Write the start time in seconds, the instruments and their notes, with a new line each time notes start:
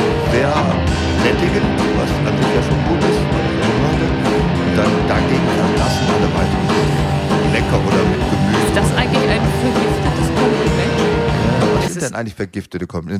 Already playing: picked electric bass F#1, distorted electric guitar A#2 F3 A#3
0.09 distorted electric guitar A#2 D3 F3 A#3 D4 A#4, kick
0.24 picked electric bass G1, distorted electric guitar G2 D3 G3 D4 G4 D5, kick, snare
0.41 picked electric bass F#1
0.55 picked electric bass F1, distorted electric guitar F2 C3 F3 C4 F4 C5, mid tom
0.59 distorted electric guitar F3
0.71 distorted electric guitar F2 C3 F3 C4 F4 C5, floor tom
0.86 picked electric bass C2, distorted electric guitar C3 G3 C4 E4, kick, crash
1.02 picked electric bass C2
1.17 picked electric bass C3, distorted electric guitar C3 G3 C4 E4, snare, crash
1.32 picked electric bass C2, distorted electric guitar C3 G3 C4 E4, kick
1.46 picked electric bass C2, distorted electric guitar C3 G3 C4 E4, kick, crash
1.63 picked electric bass G2, kick
1.77 picked electric bass C2, distorted electric guitar C3 G3 C4 E4, snare, crash
1.94 picked electric bass C2, distorted electric guitar C3 G3 C4 E4, kick
2.08 picked electric bass G1, distorted electric guitar G2 D3 G3 B3 D4, kick, crash
2.25 picked electric bass G1
2.38 distorted electric guitar G2 D3 G3 B3 D4, picked electric bass G2, crash
2.42 snare
2.55 picked electric bass G1, distorted electric guitar G2 D3 G3 B3 D4, kick
2.69 picked electric bass G1, distorted electric guitar G2 D3 G3 B3 D4, kick, crash
2.85 picked electric bass D2, kick
3.00 picked electric bass G1, distorted electric guitar G2 D3 G3 B3 D4, snare, crash
3.15 picked electric bass D2, distorted electric guitar G2 D3 G3 B3 D4, kick
3.30 picked electric bass C2, distorted electric guitar C3 G3 C4 E4, kick, crash
3.47 picked electric bass C2
3.60 distorted electric guitar C3 G3 C4 E4, picked electric bass C3, snare, crash
3.76 picked electric bass C2, distorted electric guitar C3 G3 C4 E4, kick
3.91 picked electric bass C2, distorted electric guitar C3 G3 C4 E4, kick, crash
4.08 picked electric bass G2, kick
4.22 picked electric bass C2, distorted electric guitar C3 G3 C4 E4, snare, crash
4.38 picked electric bass F1, distorted electric guitar F2 C3 F3 A3 C4 F4, kick
4.53 picked electric bass F1, distorted electric guitar F2 C3 F3 A3 C4 F4, crash
4.69 picked electric bass F1
4.83 picked electric bass F2, distorted electric guitar F2 C3 F3 A3 C4 F4, snare, crash
4.99 picked electric bass F1, distorted electric guitar F2 C3 F3 A3 C4 F4, kick
5.15 picked electric bass F1, distorted electric guitar F2 C3 F3 A3 C4 F4, kick, snare
5.29 picked electric bass C2, distorted electric guitar F2 C3 F3, snare
5.45 picked electric bass F1, distorted electric guitar F2 C3 F3 A3 C4 F4, snare
5.60 picked electric bass F1, distorted electric guitar F2 C3 F3 A3 C4 F4, snare
5.74 picked electric bass G1, distorted electric guitar G2 D3 G3 B3 D4 G4, kick, crash
5.91 picked electric bass G1
6.06 picked electric bass G1, distorted electric guitar G2 D3 G3 B3 D4 G4, snare, open hi-hat
6.21 picked electric bass E2, distorted electric guitar G2 D3 G3 B3 D4 G4, kick
6.35 picked electric bass G1, distorted electric guitar G2 D3 G3 B3 D4 G4, kick, open hi-hat
6.53 kick
6.67 picked electric bass G1, distorted electric guitar G2 D3 G3 B3 D4 G4, snare, open hi-hat
6.82 distorted electric guitar G2 D3 G3 B3 D4 G4, kick
6.97 picked electric bass G1, distorted electric guitar G2 D3 G3 B3 D4 G4, kick, open hi-hat
7.12 picked electric bass G1
7.28 picked electric bass G1, distorted electric guitar G2 D3 G3 B3 D4 G4, snare, open hi-hat
7.44 distorted electric guitar G2 D3 G3 B3 D4 G4, kick
7.58 picked electric bass D2, distorted electric guitar G2 D3 G3 B3 D4 G4, kick, open hi-hat
7.74 picked electric bass A#1, kick
7.89 picked electric bass B1, distorted electric guitar B2 F#3 B3 F#4, snare, open hi-hat
8.05 distorted electric guitar B2 F#3 B3 F#4, kick
8.20 picked electric bass G1, distorted electric guitar G2 D3 G3 B3 D4 G4, kick, open hi-hat
8.35 picked electric bass G1
8.50 picked electric bass G1, distorted electric guitar G2 D3 G3 B3 D4 G4, snare, open hi-hat
8.66 picked electric bass E2, distorted electric guitar G2 D3 G3 B3 D4 G4, kick
8.81 picked electric bass G1, distorted electric guitar G2 D3 G3 B3 D4 G4, kick, open hi-hat
8.98 kick
9.11 picked electric bass G1, distorted electric guitar G2 D3 G3 B3 D4 G4, snare, open hi-hat
9.28 distorted electric guitar G2 D3 G3 B3 D4 G4, kick
9.43 picked electric bass G1, distorted electric guitar G2 D3 G3 B3 D4 G4, kick, open hi-hat
9.59 picked electric bass G1
9.73 picked electric bass G1, distorted electric guitar G2 D3 G3 B3 D4 G4, snare, open hi-hat
9.90 distorted electric guitar G2 D3 G3 B3 D4 G4, kick
10.04 picked electric bass E1, distorted electric guitar E2 B2 E3 B3 E4 B4, kick, open hi-hat
10.20 picked electric bass C2, kick
10.35 picked electric bass D2, distorted electric guitar D3 A3 D4 A4, snare, open hi-hat
10.50 distorted electric guitar D3 A3 D4 A4, snare
10.65 picked electric bass A#1, distorted electric guitar A#2 D3 F3 A#3 D4 A#4, kick, open hi-hat, crash
10.81 picked electric bass A#1
10.95 picked electric bass A#1, distorted electric guitar A#2 D3 F3 A#3 D4 A#4, snare, open hi-hat
11.11 picked electric bass G2, distorted electric guitar A#2 D3 F3 A#3 D4 A#4, kick
11.26 picked electric bass A#1, distorted electric guitar A#2 D3 F3 A#3 D4 A#4, kick, open hi-hat
11.44 kick
11.57 picked electric bass A#1, distorted electric guitar A#2 D3 F3 A#3 D4 A#4, open hi-hat
11.61 snare
11.74 distorted electric guitar A#2 D3 F3 A#3 D4 A#4, kick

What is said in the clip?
sehr sättigend, was an sich ja schon gut ist, weil ich ja Hunger hatte. Und dann dagegen verblassen alle weiteren Kriterien. Ob lecker oder mit Gemüse Ist das oder eigentlich ein vergiftetes Kompliment? Ja, was sind ist- denn eigentlich vergiftete Komplimente?